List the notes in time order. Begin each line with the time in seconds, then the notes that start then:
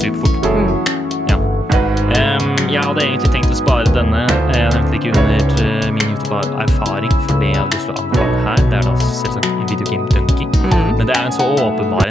Already playing: F#2 E3 F#3 A3 C#4 E4 G#4 A4 E5 F#5 C#6
0.00 B3, closed hi-hat
0.25 C#4, kick, closed hi-hat
0.42 F#1 F#3 A3 C#4 E4 G#4 A4, closed hi-hat
0.86 C#4, finger snap, closed hi-hat
1.11 closed hi-hat
1.29 G1 A3, kick, closed hi-hat
1.70 G#1 G#2 G#3 D#4 F#4 B4 G#5 D#6, kick, closed hi-hat
1.74 B4
1.97 closed hi-hat
2.15 A3, closed hi-hat
2.40 D#2 B3, closed hi-hat
2.58 F#3, finger snap, closed hi-hat
2.83 closed hi-hat
3.00 B3, closed hi-hat
3.25 kick, closed hi-hat
3.43 D#4, kick, closed hi-hat
3.68 kick, closed hi-hat
3.86 D#2 B3, kick, closed hi-hat
4.28 D2 D3 A3 E4 F4 C5, finger snap, closed hi-hat
4.54 closed hi-hat
4.71 C4, closed hi-hat
5.12 C#2 C#3 B3 D#4 E4 C#5 G#5 B5 E6, kick, closed hi-hat
5.17 C#5
5.39 closed hi-hat
5.57 B3, closed hi-hat
5.82 C#2, closed hi-hat
6.00 G#3, finger snap, closed hi-hat
6.25 closed hi-hat
6.43 B3, closed hi-hat
6.68 kick, closed hi-hat
6.86 E4, closed hi-hat
7.11 kick, closed hi-hat
7.29 C#2 A3, closed hi-hat
7.54 B3
7.72 E4, finger snap, closed hi-hat
7.96 closed hi-hat
8.12 B1 B2 A3 B3 D4 A4 F#5 D#6, kick, closed hi-hat
8.17 C#5
8.21 D#4
8.57 B1 B2, kick, closed hi-hat
8.82 closed hi-hat
9.00 A3, closed hi-hat
9.25 A1, closed hi-hat
9.43 F#3, finger snap, closed hi-hat
9.68 closed hi-hat
9.86 A3, closed hi-hat
10.11 kick, closed hi-hat
10.29 C#4, kick, closed hi-hat
10.54 D#4, kick, closed hi-hat
10.71 A1 A3 A5, kick, closed hi-hat
11.14 C#4 G#5, finger snap, closed hi-hat
11.39 D#4 F#5, closed hi-hat
11.57 A3 E5, closed hi-hat
11.98 F#1 F#2 F#3 C#4 E4 C#6, kick, closed hi-hat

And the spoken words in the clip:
superfort. Mm. Ja. Em, jeg hadde egentlig tenkt å spare denne. Eh, Jeg nevnte det ikke under uh, min YouTube-erfaring, fordi jeg hadde lyst til å anbefale det her. Det er da selvsagt Videogame Donkey. Mm. Men det er jo en så åpenbar